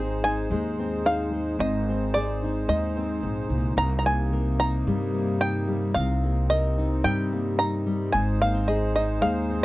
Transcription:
0.00 0.46 G#1 loud
0.00 1.56 G#2 medium
0.00 0.51 G#3 medium
0.00 3.74 G#3 medium
0.00 0.79 C4 medium
0.00 0.24 D#4 medium
0.00 1.56 D#4 medium
0.00 1.57 G#4 medium
0.00 3.74 C5 loud
0.00 0.20 G5 loud
0.24 1.05 D#4 medium
0.24 1.06 G#5 loud
0.50 1.56 D#2 medium
0.50 1.31 G#3 medium
0.79 1.88 C4 medium
1.06 2.43 D#4 medium
1.06 1.56 F5 medium
1.32 1.56 G#3 medium
1.59 2.64 G#1 loud
1.59 3.22 G#2 medium
1.59 3.75 D#4 medium
1.59 2.11 D#5 loud
1.89 2.97 C4 medium
2.14 3.75 G#4 medium
2.14 2.69 D5 medium
2.44 4.60 D#4 medium
2.68 3.20 D#2 medium
2.68 3.75 G#3 medium
2.68 3.20 D#5 medium
2.97 4.05 C4 medium
3.23 3.48 A#1 medium
3.23 3.50 G#2 medium
3.50 3.75 C2 medium
3.50 3.78 A#2 medium
3.76 4.82 C2 loud
3.76 8.09 C3 medium
3.76 5.94 C3 medium
3.76 5.93 A#3 medium
3.76 9.65 D#4 medium
3.76 3.98 A#5 loud
3.99 4.05 A#5 medium
4.06 5.13 A#3 medium
4.06 4.56 G#5 loud
4.33 5.93 A#4 medium
4.60 5.41 D#4 medium
4.60 5.37 A#5 loud
4.87 5.92 G2 medium
4.87 5.66 G3 medium
5.14 6.22 A#3 medium
5.41 6.78 D#4 medium
5.41 5.97 G5 loud
5.67 5.92 G3 medium
5.94 7.01 C2 loud
5.94 8.14 C3 medium
5.94 8.12 C4 medium
5.94 6.46 F5 loud
6.24 7.31 A#3 medium
6.50 8.11 A#4 medium
6.50 7.01 D#5 medium
6.78 7.59 D#4 medium
7.04 8.10 G2 medium
7.04 7.85 G3 medium
7.04 7.58 G5 loud
7.32 8.14 A#3 medium
7.59 8.96 D#4 medium
7.59 8.10 A#5 loud
7.86 8.10 G3 medium
8.12 9.19 G#1 loud
8.12 9.65 G#2 medium
8.12 9.65 G#3 medium
8.12 9.65 C5 loud
8.12 8.39 G#5 loud
8.40 8.54 A#3 medium
8.40 8.67 F5 loud
8.54 9.49 C4 medium
8.68 9.65 G#4 medium
8.68 8.93 D#5 medium
8.96 9.65 D#4 medium
8.96 9.24 D#5 medium
9.21 9.65 D#2 medium
9.21 9.65 G#3 medium
9.21 9.63 F5 loud
9.50 9.65 C4 medium

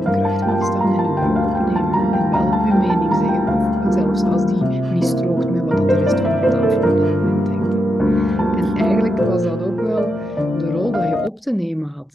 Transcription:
0.06 2.32 G2 soft
0.06 1.19 A#4 soft
0.06 0.25 F5 medium
0.25 0.46 A5 medium
0.42 0.82 G3 soft
0.42 0.83 A#3 soft
0.42 0.83 F4 soft
0.42 0.49 G5 medium
0.48 0.64 G5 medium
0.48 0.54 A5 soft
0.61 0.83 C6 medium
0.80 1.45 G3 soft
0.80 1.00 A#5 medium
0.84 1.46 A#3 soft
0.84 1.45 F4 soft
0.99 1.21 A5 medium
1.17 1.40 G5 medium
1.22 2.33 D2 soft
1.36 1.56 F5 medium
1.55 1.77 G5 medium
1.59 1.94 G3 soft
1.59 1.95 A#3 soft
1.59 1.95 F4 soft
1.76 1.97 A5 medium
1.93 2.56 G3 soft
1.93 2.57 A#3 soft
1.93 2.57 F4 soft
1.93 2.15 A#5 medium
2.13 2.34 G5 medium
2.33 3.46 D2 medium
2.33 3.43 F5 soft
2.33 2.54 A#5 medium
2.53 2.73 A5 medium
2.71 3.08 G3 soft
2.71 3.08 A#3 soft
2.71 3.08 F4 soft
2.71 2.91 G5 medium
2.90 3.10 A5 medium
3.09 3.69 G3 soft
3.09 3.69 A#3 soft
3.09 3.69 F4 soft
3.09 3.30 A#5 medium
3.29 3.48 G5 medium
3.47 4.57 D2 medium
3.47 4.28 F5 medium
3.84 4.21 G3 soft
3.84 4.21 A#3 soft
3.84 4.22 F4 soft
4.22 4.53 G3 soft
4.22 4.53 A#3 soft
4.22 4.54 F4 soft
4.61 6.81 C3 medium
5.00 5.35 A#3 soft
5.00 5.35 C4 soft
5.00 5.36 E4 soft
5.37 5.95 A#3 soft
5.37 5.95 C4 soft
5.37 5.96 E4 soft
5.71 6.82 G2 medium
5.71 5.91 A#4 medium
5.89 6.07 C5 medium
6.06 6.45 A#3 soft
6.06 6.45 C4 soft
6.06 6.45 E4 soft
6.06 6.27 D5 medium
6.25 6.46 E5 medium
6.43 6.77 A#3 soft
6.43 6.77 C4 soft
6.43 6.77 E4 medium
6.43 6.65 C5 medium
6.63 6.84 A4 medium
6.83 9.16 G2 medium
6.83 8.77 F4 medium
6.83 8.76 A#4 medium
7.23 7.59 F3 soft
7.23 7.59 G3 soft
7.23 7.60 A#3 soft
7.60 8.24 F3 soft
7.60 8.24 G3 soft
7.60 8.24 A#3 soft
8.00 9.16 D2 medium
8.38 8.78 F3 soft
8.38 8.78 G3 soft
8.38 8.78 A#3 medium
8.38 8.77 A5 medium
8.79 9.12 F3 soft
8.79 9.12 G3 soft
8.79 9.12 A3 soft
8.79 9.12 A#3 medium
8.79 9.17 E5 medium
9.18 11.27 A#2 soft
9.18 10.35 A4 soft
9.18 9.81 C5 medium
9.59 11.11 F3 soft
9.78 9.97 A#4 medium
9.97 11.27 A3 soft
9.97 10.36 D5 medium
10.37 11.27 D3 soft
10.37 10.98 D5 medium
10.94 11.15 F5 medium
11.13 11.27 D#5 medium

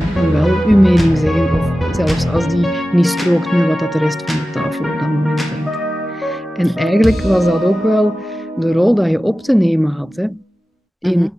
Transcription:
0.00 0.14 G#3 medium
0.00 0.14 D#4 medium
0.00 0.14 B4 medium
0.00 downlifter medium
0.15 0.51 E2 medium
0.15 2.34 E3 medium
0.15 0.61 G#3 medium
0.15 0.61 B3 medium
0.15 2.34 B3 medium
0.15 0.61 E4 medium
0.15 2.34 G#4 medium
0.15 0.61 B4 medium
0.15 0.25 C#5 medium
0.43 0.62 B4 loud
0.71 0.89 E2 medium
0.71 1.62 G#3 medium
0.71 1.62 B3 medium
0.71 1.62 E4 medium
0.71 1.62 G#4 medium
0.85 0.94 B4 medium
0.98 1.16 E1 medium
0.98 snare medium
0.98 clap loud
1.26 1.44 E2 medium
1.26 1.65 C#5 medium
1.53 1.71 E1 medium
1.81 1.90 E2 loud
1.81 1.90 B4 medium
1.95 2.04 E2 loud
2.08 2.26 E1 medium
2.08 snare loud
2.08 clap loud
2.36 2.54 F#2 medium
2.36 2.81 F#3 medium
2.36 4.81 F#3 medium
2.36 2.81 A#3 medium
2.36 4.81 C#4 medium
2.36 2.82 C#4 medium
2.36 2.45 A#4 medium
2.36 4.81 A#4 medium
2.36 2.82 A#4 medium
2.63 2.82 C#5 loud
2.91 3.82 F#3 medium
2.91 3.82 A#3 medium
2.91 3.82 C#4 medium
2.91 3.82 A#4 medium
3.05 3.14 A#4 medium
3.18 snare medium
3.18 clap loud
3.46 3.85 C#5 medium
4.01 4.11 A#4 medium
4.29 snare medium
4.29 clap loud
4.56 4.79 F#3 medium
4.56 4.79 A#3 medium
4.56 4.79 C#4 medium
4.56 4.79 A#4 medium
4.56 4.66 C#5 medium
4.84 6.87 D#3 medium
4.84 5.06 G3 medium
4.84 5.06 A#3 medium
4.84 6.87 A#3 medium
4.84 5.07 D#4 medium
4.84 6.87 G4 medium
4.84 5.03 A#4 loud
4.84 5.07 A#4 medium
5.11 6.02 G3 medium
5.11 6.02 A#3 medium
5.11 6.02 D#4 medium
5.11 6.03 A#4 medium
5.25 5.35 A#4 medium
5.39 snare medium
5.39 clap loud
5.66 6.05 D#5 medium
6.21 6.31 C#5 medium
6.76 6.99 G3 medium
6.76 6.99 A#3 medium
6.76 6.99 D#4 medium
6.76 6.99 A#4 medium
6.76 6.86 D#5 medium
7.02 10.27 G#3 medium
7.02 10.00 G#3 medium
7.02 10.28 B3 medium
7.02 10.00 D#4 medium
7.02 10.29 D#4 medium
7.02 10.00 B4 medium
7.02 10.31 B4 medium
7.02 8.65 D#5 medium
7.02 kick loud
7.02 crash medium

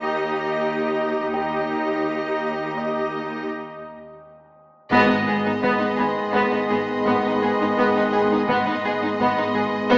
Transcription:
0.00 1.30 D#2 soft
0.00 1.30 D#4 soft
0.00 1.30 G4 soft
0.00 1.30 D#5 soft
1.33 3.44 D#2 soft
1.33 3.44 D#4 soft
1.33 3.44 G4 soft
1.33 3.44 D#5 soft
1.33 3.44 G5 soft
2.77 3.44 D#5 soft
2.77 3.45 D#6 soft
4.90 5.08 G#1 medium
4.90 5.07 G#2 medium
4.90 5.94 G#2 medium
4.90 8.44 D#3 medium
4.90 8.44 G#3 medium
4.90 5.07 B3 medium
4.90 8.44 B3 medium
4.90 8.44 G#4 medium
4.90 8.44 D#5 soft
4.90 9.97 B5 soft
4.90 taiko medium
5.08 5.16 G#2 soft
5.08 5.16 B3 soft
5.08 5.16 D#4 soft
5.26 5.34 G#1 soft
5.26 5.34 G#2 soft
5.26 5.34 B3 soft
5.26 5.34 G#4 soft
5.44 5.52 G#2 soft
5.44 5.51 B3 soft
5.44 5.52 D#4 soft
5.62 5.70 G#1 medium
5.62 5.70 G#2 soft
5.62 5.79 B3 medium
5.62 9.97 C6 soft
5.62 taiko medium
5.80 5.87 G#2 soft
5.80 5.88 B3 soft
5.80 5.87 D#4 soft
5.97 6.06 G#1 soft
5.97 6.05 G#2 soft
5.97 6.06 B3 soft
5.97 6.05 G#4 soft
5.97 8.09 B5 soft
6.33 6.42 G#1 medium
6.33 6.41 G#2 medium
6.33 6.50 B3 soft
6.33 taiko medium
6.51 6.59 G#2 soft
6.51 6.59 B3 soft
6.51 6.59 D#4 soft
6.69 6.77 G#1 soft
6.69 6.77 G#2 soft
6.69 6.77 B3 soft
6.69 6.77 G#4 soft
7.05 7.13 G#1 soft
7.05 7.12 G#2 medium
7.05 7.22 B3 soft
7.05 taiko medium
7.23 7.30 G#2 soft
7.23 7.30 B3 soft
7.23 7.31 D#4 soft
7.41 7.49 G#1 soft
7.41 7.48 G#2 soft
7.41 7.48 B3 soft
7.41 7.49 G#4 soft
7.59 7.66 G#2 soft
7.59 7.66 B3 soft
7.59 7.67 D#4 soft
7.76 7.84 G#1 soft
7.76 7.84 G#2 soft
7.76 7.93 B3 medium
7.76 7.94 B3 soft
7.76 taiko medium
7.95 8.02 G#2 soft
7.95 8.02 B3 soft
7.95 8.03 D#4 soft
8.12 8.20 G#1 soft
8.12 8.20 G#2 soft
8.12 8.20 B3 soft
8.12 8.20 G#4 soft
8.30 8.37 G#2 soft
8.30 8.37 B3 soft
8.30 8.39 D#4 soft
8.48 8.55 G#1 medium
8.48 8.55 G#2 medium
8.48 9.97 D#3 soft
8.48 9.97 G#3 soft
8.48 8.64 B3 medium
8.48 8.65 B3 soft
8.48 9.97 B3 medium
8.48 9.97 G#4 medium
8.48 9.97 D#5 soft
8.48 taiko medium
8.65 8.73 G#2 soft
8.65 8.73 B3 soft
8.65 8.74 D#4 soft
8.83 8.91 G#1 soft
8.83 8.90 G#2 soft
8.83 8.91 B3 soft
8.83 8.92 G#4 soft
9.01 9.08 G#2 soft
9.01 9.08 B3 soft
9.01 9.10 D#4 soft
9.19 9.27 G#1 medium
9.19 9.26 G#2 soft
9.19 9.36 B3 medium
9.19 9.37 B3 soft
9.19 taiko medium
9.37 9.44 G#2 soft
9.37 9.44 B3 soft
9.37 9.44 D#4 soft
9.54 9.62 G#1 soft
9.54 9.62 G#2 soft
9.54 9.62 B3 soft
9.54 9.61 G#4 soft
9.90 9.97 G#1 medium
9.90 9.97 G#2 medium
9.90 9.97 B3 medium
9.90 taiko medium

